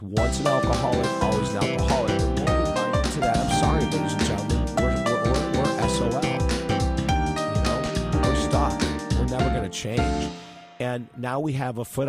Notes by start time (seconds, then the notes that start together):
0.16 C2 E3 G3 C4 E4 G4 E5, kick, closed hi-hat, crash
0.34 closed hi-hat
0.45 D5, closed hi-hat, tambourine
0.63 E2 E3 G3 C4 G4, kick, closed hi-hat
0.74 muted slap bass stroke, snare, clap, closed hi-hat, tambourine
0.92 D2 E3 G3 C4 G4, closed hi-hat
1.03 E3 G3 C4 G4 C5, open hi-hat, tambourine
1.21 C2 B4, closed hi-hat
1.32 C2, closed hi-hat, tambourine
1.50 closed hi-hat
1.61 C3 E3 G3 C4 E4, closed hi-hat, tambourine
1.79 kick, closed hi-hat
1.89 muted slap bass stroke, snare, clap, closed hi-hat, tambourine
2.08 G2 E3 G3 C4 G4, closed hi-hat
2.19 kick, closed hi-hat, tambourine
2.37 C2, closed hi-hat
2.47 D#2 D#3 A#3 D4 G4 D#5, kick, closed hi-hat
2.65 closed hi-hat
2.76 C5, closed hi-hat, tambourine
2.93 D5, muted slap bass stroke, kick, closed hi-hat
3.05 snare, clap, closed hi-hat, tambourine
3.22 F5, muted slap bass stroke, closed hi-hat
3.34 A#1, open hi-hat, tambourine
3.51 D#3 A#3 D4 G4 G5, closed hi-hat
3.63 D2, kick, closed hi-hat, tambourine
3.81 closed hi-hat
3.91 D#3 A#3 D4 G4, closed hi-hat, tambourine
4.09 closed hi-hat
4.20 D2, snare, clap, closed hi-hat, tambourine
4.38 closed hi-hat
4.49 A#1, kick, closed hi-hat, tambourine
4.67 closed hi-hat
4.77 C2 E3 G3 C4 E4 G4 E5, kick, closed hi-hat
4.96 closed hi-hat
5.06 D5, closed hi-hat, tambourine
5.25 E2 E3 G3 C4 G4, kick, closed hi-hat
5.35 muted slap bass stroke, snare, clap, closed hi-hat, tambourine
5.54 D2 E3 G3 C4 G4, closed hi-hat
5.64 E3 G3 C4 G4 C5, open hi-hat, tambourine
5.82 C2 B4, closed hi-hat
5.93 C2, closed hi-hat, tambourine
6.11 closed hi-hat
6.22 C3 E3 G3 C4 G4, closed hi-hat, tambourine
6.40 kick, closed hi-hat
6.50 muted slap bass stroke, snare, clap, closed hi-hat, tambourine
6.69 G2 E3 G3 C4 G4, closed hi-hat
6.80 kick, closed hi-hat, tambourine
6.97 C2, closed hi-hat
7.09 D#2 D#3 G3 A#3 D4 G4 G5, kick, closed hi-hat
7.26 closed hi-hat
7.36 D#5, closed hi-hat, tambourine
7.55 muted slap bass stroke, kick, closed hi-hat
7.65 D#5, snare, clap, closed hi-hat, tambourine
7.84 muted slap bass stroke, snare, closed hi-hat
7.95 A#1, closed hi-hat, tambourine
8.12 D#3 A#3 D4 G4, kick, closed hi-hat
8.23 D2 D5, kick, closed hi-hat, tambourine
8.42 closed hi-hat
8.53 D#3 A#3 D4 G4, kick, closed hi-hat, tambourine
8.70 closed hi-hat
8.81 D2, snare, clap, closed hi-hat, tambourine
8.99 closed hi-hat
9.10 C2, kick, closed hi-hat, tambourine
9.28 closed hi-hat
9.39 D2 F3 C4 D4 A4 F5, kick, snare
9.97 D2 F3 C4 D4 A4 F5, kick, crash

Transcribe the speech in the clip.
once an alcoholic, always an alcoholic, the more we buy into that, I'm sorry, ladies and gentlemen, we're, we're, we're, SOL. You know, we're stuck. We're never going to change. And now we have a foot